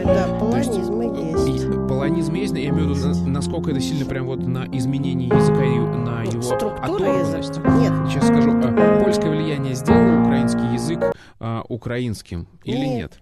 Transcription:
Already playing: G#3 C4 G#4 F5
0.04 A#1 C#5
0.41 A#3
0.72 F4
1.04 C#4
1.34 C2 G4
1.68 G3
2.02 E4
2.34 C4
2.67 F2 G#4
3.04 F3
3.37 F4
3.71 C4
4.05 F4
4.38 F3
4.72 C4
5.03 F3
5.31 G#1 G#3
6.50 G#4 C5
7.06 C#4
7.65 G#1 C4
8.21 A#3
8.77 G#3 C5 D#5
9.88 A#1 A#3
11.01 A#4 C#5

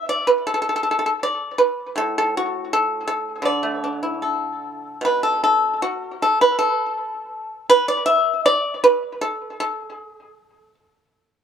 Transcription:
0.09 D5
0.27 B4
0.47 A4
0.54 A4
0.62 A4
0.69 A4
0.76 A4
0.83 A4
0.91 A4
0.99 A4
1.06 A4
1.23 D5
1.58 B4
1.96 A2 A4
2.18 A4
2.37 F#4
2.73 A4
3.08 A4
3.42 D3 D5
3.63 A3
3.84 D4
4.03 E4
4.22 A4
5.01 B2 B4
5.23 A4
5.44 A4
5.82 F#4
6.22 A4
6.41 B4
6.59 A4
7.70 B4
7.88 D5
8.06 E5
8.46 D5
8.84 B4
9.21 A4
9.60 A4

